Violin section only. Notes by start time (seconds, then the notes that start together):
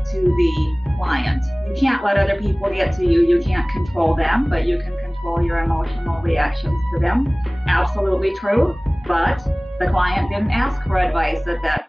Already playing: C#5
0.26 B5
0.66 A#5
0.86 G#5
1.06 F#5
1.46 D#5
1.66 C#5
1.86 B5
2.26 A#5
2.46 G#5
2.66 F#5
3.06 C#5
3.47 B5
3.86 A#5
4.06 G#5
4.26 F#5
4.66 D#5
4.86 C#5
5.06 B5
5.46 A#5
5.66 G#5
5.86 F#5
6.26 C#5
6.66 B5
7.06 A#5
7.26 G#5
7.46 F#5
7.86 D#5
8.06 C#5
8.26 B5
8.66 A#5
8.86 G#5
9.06 F#5
9.46 C#5
9.87 B5
10.26 A#5
10.46 G#5
10.66 F#5
11.06 D#5
11.26 C#5
11.46 B5